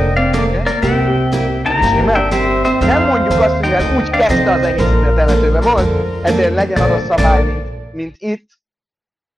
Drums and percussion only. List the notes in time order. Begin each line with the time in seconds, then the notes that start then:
0.33 snare, hi-hat pedal
0.67 snare
0.83 brush sweep, snare
1.32 snare, hi-hat pedal
1.82 brush sweep, snare
2.31 snare, hi-hat pedal
2.64 snare
2.81 brush sweep, snare
3.30 snare, hi-hat pedal
3.63 snare
3.79 brush sweep, snare
4.29 snare, hi-hat pedal
4.62 snare
4.79 brush sweep, snare
5.28 snare, hi-hat pedal
5.61 snare
5.78 brush sweep, snare
6.27 hi-hat pedal, high tom
6.44 high tom
6.60 high tom
6.77 kick, snare
7.18 kick, snare, crash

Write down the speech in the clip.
Oké? Okay? Eddig stimmel? Nem mondjuk azt, hogy mivel úgy kezdte az egészet, hogy a temetőben volt, ezért legyen az a szabály, mint, mint itt,